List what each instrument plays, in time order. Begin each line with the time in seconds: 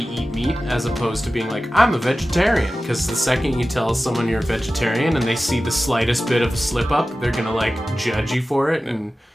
Already playing: fm electric piano D3 G3 A3 A#3 C4 D4 F4 G4
0.08 fm electric piano F4 A#4
0.17 analog synth bass G1, fm electric piano D3 A3 C4 F4, kick, closed hi-hat
0.34 analog synth bass F#1, snare, closed hi-hat
0.44 analog synth bass G1, tonewheel organ D4 F4 C5, kick, closed hi-hat
0.60 fm electric piano D3 A3 C4 F4
0.70 fm electric piano D3 A3 C4 F4, closed hi-hat
0.87 analog synth bass A1, fm electric piano D3 A3 C4 F4, tonewheel organ D4 F4 C5, kick, closed hi-hat
0.97 analog synth bass G1, snare, clap, closed hi-hat
1.14 analog synth bass G1
1.24 kick, closed hi-hat
1.40 tonewheel organ D4 F4 C5, closed hi-hat
1.50 fm electric piano D3 A3 C4 F4, closed hi-hat
1.76 tonewheel organ D4 F4 C5, kick, closed hi-hat
1.93 closed hi-hat
2.03 snare, clap, closed hi-hat
2.20 analog synth bass F1, kick
2.29 analog synth bass A#1, tonewheel organ D4 F4 C5, kick, closed hi-hat
2.46 analog synth bass B1, snare, closed hi-hat
2.56 analog synth bass C2, tonewheel organ C4 E4 A#4, kick, closed hi-hat, crash
2.73 fm electric piano E3 A#3 C4 G4
2.83 closed hi-hat
2.99 analog synth bass A#1, kick, closed hi-hat
3.09 tonewheel organ C4 E4 A#4, snare, clap, closed hi-hat
3.26 analog synth bass G1
3.35 analog synth bass G1, fm electric piano E3 A#3 C4 G4, kick, closed hi-hat
3.52 tonewheel organ C4 E4 A#4, closed hi-hat
3.62 analog synth bass C2, closed hi-hat
3.89 analog synth bass C3, kick, closed hi-hat
4.05 fm electric piano D#3 A#3 C4 G4, closed hi-hat
4.11 fm electric piano E3
4.16 snare, clap, closed hi-hat
4.32 analog synth bass C2
4.42 analog synth bass G#1, kick, open hi-hat
4.59 analog synth bass A1, snare, closed hi-hat
4.68 analog synth bass A#1, tonewheel organ A#3 D4 A4, kick, closed hi-hat
4.85 fm electric piano F3 A#3 D4 A4
4.95 tonewheel organ A#3 D4 A4, closed hi-hat
5.12 analog synth bass D2, kick, closed hi-hat
5.21 tonewheel organ A#3 D4 A4, snare, clap, closed hi-hat
5.39 analog synth bass F2
5.48 analog synth bass F2, fm electric piano F3 A#3 D4 A#4, closed hi-hat
5.64 tonewheel organ A#3 D4 A4, closed hi-hat
5.75 analog synth bass A#1, closed hi-hat
6.01 analog synth bass A#2, kick, closed hi-hat
6.18 fm electric piano F3 A#3 D4 A4, tonewheel organ A#3 D4 A4, closed hi-hat
6.28 snare, clap, closed hi-hat
6.44 analog synth bass A#1, kick
6.54 analog synth bass G1, kick, open hi-hat
6.71 analog synth bass G#1, snare, closed hi-hat
6.80 analog synth bass A1, tonewheel organ C4 G4 A4, analog synth pad G4 D#5 A5 C6, kick, closed hi-hat
6.97 fm electric piano G3 C4 D#4 A4
7.08 closed hi-hat
7.24 analog synth bass G1, kick, closed hi-hat
7.34 tonewheel organ C4 G4 A4, snare, clap, closed hi-hat
7.51 analog synth bass D#2
7.61 analog synth bass D#2, fm electric piano G3 C4 D#4 A4, kick, closed hi-hat
7.77 tonewheel organ C4 G4 A4, closed hi-hat
7.87 analog synth bass G2, closed hi-hat
8.14 analog synth bass A2, kick, closed hi-hat
8.30 fm electric piano G3 C4 D#4 A4, closed hi-hat